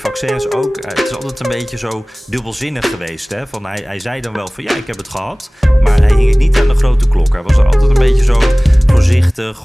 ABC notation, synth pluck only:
X:1
M:4/4
L:1/8
Q:1/4=129
K:Fm
V:1 name="Synth pluck"
c A G2 c2 c z | z8 | z8 | c A G2 A4 |
c A G2 c2 c z |]